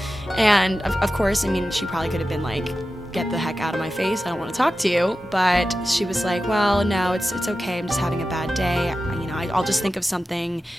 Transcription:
Already playing: C#2 C#3 C#5
0.26 F#4 A#4 C#5 F#5
0.84 F1 F3
0.88 A#4
1.42 C#4 F4 A#4
1.47 C5
1.75 A#4
1.99 F1 F3
2.04 A4
2.13 A4
2.21 A4
2.27 A4
2.32 A4
2.40 A4
2.48 A4
2.55 C4 F4 A4
2.59 A4
2.64 A4
2.71 A4
2.76 A4
3.15 A#3 G#4
3.73 G#4 A#4 C5 C#5
3.96 C5
4.04 A#4
4.33 F3
4.63 C5
4.87 C5
4.93 G#4 A#4 C#5
5.53 A#1 A#3 F4 D5
5.83 F4
6.13 A#1 A#3 C5
6.43 F4 A#4
6.73 F2 A#3
7.02 F4 C5
7.32 A#3 A#4
7.61 F4
7.89 C2 C4 G4 D5
8.20 G4
8.47 C2 C4 C5
8.76 G4 A#4
8.84 A4
8.92 A#4
9.04 G2 C4
9.34 G4
9.61 C4 A4 C5
9.85 D5

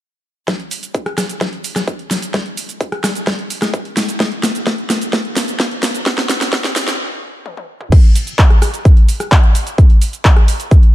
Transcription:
0.48 kick, snare, closed hi-hat, shaker
0.60 closed hi-hat
0.71 open hi-hat, shaker
0.83 closed hi-hat, shaker
0.94 kick, closed hi-hat, shaker
1.06 cross-stick, closed hi-hat
1.18 cross-stick, snare, open hi-hat, shaker
1.29 closed hi-hat, shaker
1.41 kick, snare, closed hi-hat, shaker
1.53 closed hi-hat
1.64 open hi-hat, shaker
1.76 cross-stick, snare, closed hi-hat, shaker
1.88 kick, closed hi-hat, shaker
1.99 closed hi-hat
2.11 snare, open hi-hat, shaker
2.22 closed hi-hat, shaker
2.34 kick, snare, closed hi-hat, shaker
2.46 closed hi-hat
2.57 open hi-hat, shaker
2.69 closed hi-hat, shaker
2.81 kick, closed hi-hat, shaker
2.92 cross-stick, closed hi-hat
3.04 cross-stick, snare, open hi-hat, shaker
3.15 closed hi-hat, shaker
3.27 kick, snare, closed hi-hat, shaker
3.39 closed hi-hat
3.50 open hi-hat, shaker
3.62 cross-stick, snare, closed hi-hat, shaker
3.74 kick, closed hi-hat, shaker
3.85 closed hi-hat
3.97 snare, open hi-hat, shaker
4.09 closed hi-hat, shaker
4.20 kick, snare, closed hi-hat, shaker
4.32 closed hi-hat
4.43 snare, open hi-hat, shaker
4.55 closed hi-hat, shaker
4.67 kick, snare, closed hi-hat, shaker
4.78 closed hi-hat
4.90 snare, open hi-hat, shaker
5.02 closed hi-hat, shaker
5.13 kick, snare, closed hi-hat, shaker
5.25 closed hi-hat
5.36 snare, open hi-hat, shaker
5.48 closed hi-hat, shaker
5.60 kick, snare, closed hi-hat, shaker
5.71 closed hi-hat
5.83 snare, open hi-hat, shaker
5.95 closed hi-hat, shaker
6.06 kick, snare, closed hi-hat, shaker
6.18 snare, closed hi-hat
6.29 snare, open hi-hat, shaker
6.41 snare, open hi-hat, shaker
6.53 kick, snare, closed hi-hat, shaker
6.64 snare, closed hi-hat
6.76 snare, open hi-hat, shaker
6.88 snare, closed hi-hat, shaker
7.46 high tom
7.57 high tom
7.81 mid tom
7.92 kick, closed hi-hat, crash, shaker
8.04 closed hi-hat
8.15 open hi-hat, shaker
8.27 closed hi-hat, shaker
8.39 kick, clap, closed hi-hat, shaker
8.50 cross-stick, closed hi-hat
8.62 cross-stick, open hi-hat, shaker
8.74 closed hi-hat, shaker
8.85 kick, closed hi-hat, shaker
8.97 closed hi-hat
9.09 open hi-hat, shaker
9.20 cross-stick, closed hi-hat, shaker
9.32 kick, clap, closed hi-hat, shaker
9.43 closed hi-hat
9.55 open hi-hat, shaker
9.67 closed hi-hat, shaker
9.78 kick, closed hi-hat, shaker
9.90 closed hi-hat
10.02 open hi-hat, shaker
10.13 closed hi-hat, shaker
10.25 kick, clap, closed hi-hat, shaker
10.36 cross-stick, closed hi-hat
10.48 open hi-hat, shaker
10.60 closed hi-hat, shaker
10.71 kick, closed hi-hat, shaker
10.83 closed hi-hat

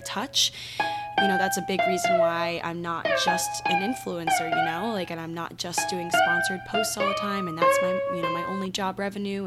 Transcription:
Already playing: C#5
0.80 G#5
1.18 G5
1.79 F5
2.04 E5
2.21 D#5
3.05 C5
3.27 G#5
3.65 G#5
3.76 G5
4.27 F5
4.52 G#5
5.78 G#5
6.13 G5
6.74 F5
7.00 D#5
7.62 C#5
8.23 C5

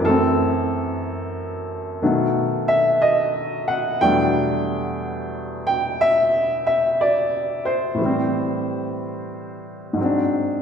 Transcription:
0.00 F#2 E3
0.05 A3 A4
0.09 C4
2.02 B2 D#3 F#3 A3
2.68 E5
3.02 D#5
3.68 F#5
4.01 E2 B2 F#3 G3 A3 D4 G5
5.67 G5
6.01 E5
6.67 E5
7.01 D5
7.65 C5
7.94 A2 E3
8.02 G3 C4
9.93 G#2 F#3
10.00 C4 D4

